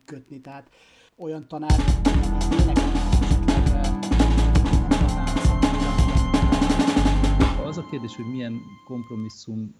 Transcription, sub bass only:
1.70 2.49 E1 loud
2.59 2.75 G1 medium
2.77 3.11 E1 medium
3.13 3.92 E1 loud
4.11 4.54 A1 loud
4.56 5.35 D1 loud
5.45 5.61 F1 medium
5.63 5.97 D1 medium
5.99 6.78 D1 loud
6.97 7.40 G1 medium
7.41 7.58 E1 loud

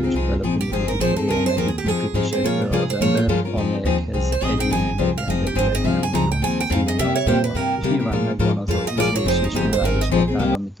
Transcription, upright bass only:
0.00 0.13 C#2 medium
0.14 0.42 C2 medium
0.42 0.70 A#1 medium
0.70 0.98 G#1 medium
1.00 1.15 A#1 medium
1.16 muted upright bass stroke soft
1.27 1.43 C2 medium
1.44 muted upright bass stroke soft
1.56 1.84 D#2 medium
1.85 2.13 F2 medium
2.14 2.41 G#2 medium
2.42 2.70 A#2 medium
2.71 2.98 C3 medium
3.00 3.27 A#2 medium
3.27 3.55 G2 medium
3.56 3.84 F2 medium
3.84 4.12 D#2 medium
4.13 4.41 C2 medium
4.42 4.69 A#1 medium
4.70 4.98 G#1 medium
4.99 5.26 C2 medium
5.27 5.55 F1 medium
5.56 5.83 G#1 medium
5.84 6.12 C2 medium
6.13 6.40 C#2 medium
6.42 6.69 D#2 medium
6.70 6.98 F2 medium
6.99 7.26 C3 medium
7.26 7.54 A#2 medium
7.55 7.82 G2 medium
7.82 8.10 C3 medium
8.10 8.38 A#2 medium
8.39 8.67 G#2 medium
8.68 8.83 F2 medium
8.84 muted upright bass stroke soft
8.95 9.24 A#1 medium
9.24 9.52 F1 medium
9.52 9.81 G1 medium
9.81 10.09 G#1 medium
10.10 10.38 A#1 medium
10.38 10.55 C2 medium

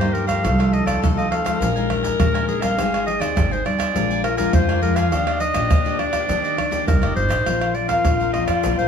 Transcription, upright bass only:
0.00 0.46 G2 medium
0.44 0.81 C2 loud
0.86 0.99 C2 medium
1.02 1.27 C2 medium
1.60 2.10 A#1 medium
2.20 2.78 A#1 medium
2.78 3.15 G#1 loud
3.20 3.33 D#2 medium
3.36 3.61 G#1 medium
3.95 4.44 A#1 medium
4.54 5.12 F2 medium
5.12 5.49 D#2 loud
5.54 5.67 A#1 medium
5.70 5.95 D#2 medium
6.29 6.79 D#3 medium
6.87 7.00 C2 medium
7.02 7.15 F1 medium
7.16 7.29 G1 medium
7.30 7.44 A#1 medium
7.46 7.96 A#1 medium
8.05 8.42 A#1 medium
8.48 8.61 F2 medium
8.64 8.76 A#1 medium
8.79 8.88 A#1 medium

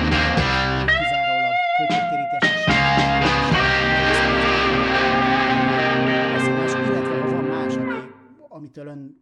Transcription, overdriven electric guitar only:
0.11 0.34 C3 medium
0.11 0.35 A#3 medium
0.37 0.80 C3 medium
0.37 0.81 G3 medium
2.68 3.16 C#3 medium
2.68 3.16 G#3 medium
3.21 3.48 C#3 medium
3.21 3.48 B3 medium
3.50 7.95 C3 medium
3.50 7.97 A#3 loud
3.50 7.98 D#4 loud
3.50 7.99 G4 loud

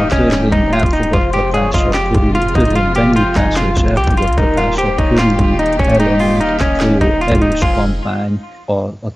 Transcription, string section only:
0.00 1.10 D#3 medium
0.00 1.10 G3 medium
0.00 1.10 A#3 medium
0.00 1.10 G4 medium
1.13 4.34 C3 medium
1.13 4.34 F3 medium
1.13 4.34 G#3 medium
1.13 4.34 F4 medium
4.38 7.59 D#3 medium
4.38 7.59 G3 medium
4.38 7.59 A#3 medium
4.38 7.59 G4 loud
7.62 7.81 F3 medium
7.62 7.81 G#3 medium
7.62 7.81 C4 medium
7.62 7.81 G#4 medium

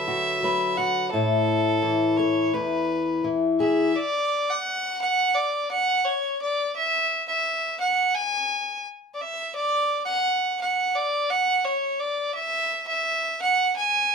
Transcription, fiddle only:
0.00 0.78 E5 medium
0.77 1.11 F#5 medium
1.11 2.19 A4 medium
2.17 2.55 C#5 medium
2.54 3.24 B4 medium
3.61 3.98 E5 medium
3.96 4.52 D5 medium
4.50 5.01 F#5 medium
5.01 5.37 F#5 medium
5.35 5.70 D5 medium
5.71 6.07 F#5 medium
6.05 6.41 C#5 medium
6.42 6.74 D5 medium
6.76 7.25 E5 medium
7.28 7.77 E5 medium
7.81 8.17 F#5 medium
8.15 8.86 G#5 loud
9.14 9.23 D5 medium
9.21 9.54 E5 medium
9.55 10.05 D5 loud
10.05 10.56 F#5 medium
10.61 10.97 F#5 medium
10.95 11.32 D5 medium
11.30 11.66 F#5 medium
11.64 12.01 C#5 medium
12.00 12.34 D5 medium
12.34 12.85 E5 loud
12.88 13.38 E5 medium
13.42 13.75 F#5 medium
13.77 14.14 G#5 medium

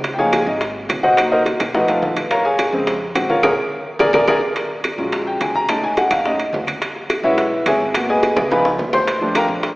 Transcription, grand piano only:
0.14 0.37 F3 medium
0.14 0.16 G5 medium
0.19 0.38 A#3 medium
0.19 0.38 D#4 medium
0.19 0.45 G#4 medium
0.19 0.45 C#5 medium
0.19 0.45 F5 medium
0.19 0.45 G#5 loud
0.48 0.61 D#4 medium
0.48 0.61 D#5 medium
1.03 1.30 F#4 medium
1.03 1.30 C5 medium
1.03 1.30 D#5 medium
1.03 1.30 F#5 loud
1.17 1.58 F#3 medium
1.17 1.58 A#3 soft
1.17 1.30 D#4 soft
1.32 1.40 D#4 medium
1.32 1.41 A#4 medium
1.32 1.41 C5 medium
1.32 1.40 D#5 medium
1.74 2.14 F3 medium
1.74 2.15 A3 medium
1.74 2.15 D#4 medium
1.74 1.89 F#4 medium
1.74 1.88 B4 medium
1.74 1.88 D#5 medium
1.74 1.88 F#5 medium
1.89 2.28 F4 medium
1.89 2.28 A4 medium
1.89 2.28 B4 medium
1.89 2.28 F5 medium
2.31 2.45 A#4 medium
2.31 2.44 C#5 medium
2.31 2.44 F5 medium
2.31 2.44 A#5 medium
2.45 2.84 G#4 medium
2.45 2.84 C#5 medium
2.45 2.84 F5 medium
2.45 2.84 G#5 medium
2.73 2.92 C#3 medium
2.73 2.92 G#3 medium
2.73 2.92 C4 medium
3.15 3.28 C#3 soft
3.15 3.28 G#3 soft
3.15 3.28 C4 medium
3.15 3.29 F#4 medium
3.15 3.29 F#5 medium
3.30 3.43 F4 medium
3.30 3.42 A#4 medium
3.30 3.42 C#5 medium
3.30 3.43 F5 medium
3.43 3.52 G#4 medium
3.43 3.52 A#4 medium
3.43 3.52 C#5 medium
4.00 4.09 G#4 loud
4.00 4.09 A#4 loud
4.00 4.09 D5 loud
4.14 4.23 G#4 medium
4.14 4.23 A#4 loud
4.14 4.23 D5 loud
4.28 4.37 G#4 loud
4.28 4.37 A#4 loud
4.28 4.37 D5 loud
4.99 5.66 F#3 medium
4.99 5.66 G#3 soft
4.99 5.66 C#4 medium
4.99 5.66 F4 medium
5.27 5.41 G5 medium
5.41 5.55 G#5 medium
5.55 5.69 A#5 loud
5.69 6.25 A3 soft
5.69 6.25 C#4 soft
5.69 6.26 D#4 medium
5.69 5.83 A5 medium
5.84 5.97 G#5 loud
5.98 6.11 F#5 loud
6.12 6.25 F5 medium
6.26 6.38 A3 soft
6.26 6.39 C#4 soft
6.26 6.39 D#4 medium
6.26 6.52 D#5 medium
7.23 7.43 G#3 medium
7.23 7.43 C#4 medium
7.23 7.63 E4 medium
7.23 7.43 F#4 medium
7.23 7.64 B4 medium
7.23 7.64 C#5 medium
7.23 7.63 E5 medium
7.67 7.81 G#4 medium
7.67 7.81 C#5 medium
7.67 7.81 E5 medium
7.67 7.80 G#5 medium
7.95 8.35 A#3 soft
7.95 8.35 B3 soft
7.95 8.36 F#4 medium
8.10 8.49 G#4 medium
8.10 8.48 B4 medium
8.10 8.49 D#5 medium
8.10 8.48 G#5 medium
8.51 8.69 F3 medium
8.51 8.70 B3 medium
8.51 8.70 D#4 medium
8.51 8.65 B4 medium
8.51 8.65 F5 medium
8.51 8.65 G#5 medium
8.51 8.65 B5 medium
8.94 9.33 C5 medium
8.94 9.33 C6 loud
9.21 9.76 F3 medium
9.21 9.76 G3 medium
9.21 9.76 A3 medium
9.21 9.76 D4 medium
9.36 9.44 A#4 medium
9.36 9.45 F5 medium
9.36 9.44 G5 medium
9.36 9.44 A#5 loud

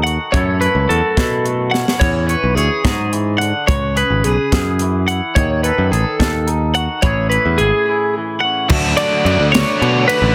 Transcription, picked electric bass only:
0.00 0.17 D#2 medium
0.33 0.67 F#2 medium
0.75 0.86 C#2 medium
0.89 1.00 E2 medium
1.17 1.84 B2 medium
2.01 2.34 E2 medium
2.44 2.54 B1 medium
2.56 2.68 D2 medium
2.84 3.52 G#2 medium
3.68 4.02 C#2 medium
4.10 4.22 G#1 medium
4.25 4.36 B1 medium
4.52 5.19 F#2 medium
5.37 5.70 D#2 medium
5.78 5.89 F#2 medium
5.92 6.03 A1 medium
6.19 6.86 D#2 medium
7.03 7.37 A1 medium
7.45 7.57 E2 medium
7.59 7.71 G#1 medium
8.70 8.93 D2 loud
9.25 9.37 F#2 medium
9.40 9.62 D2 medium
9.82 10.04 B2 medium
10.22 10.35 A1 medium

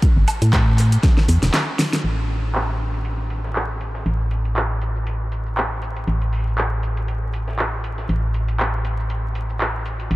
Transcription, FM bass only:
0.17 0.24 G1 loud
0.42 0.98 A2 loud
1.29 1.38 E2 medium
1.43 1.50 E1 medium
2.04 4.04 A1 medium
4.06 6.05 A1 medium
6.08 8.07 A1 medium
8.09 10.09 A1 medium
10.11 10.16 A1 medium

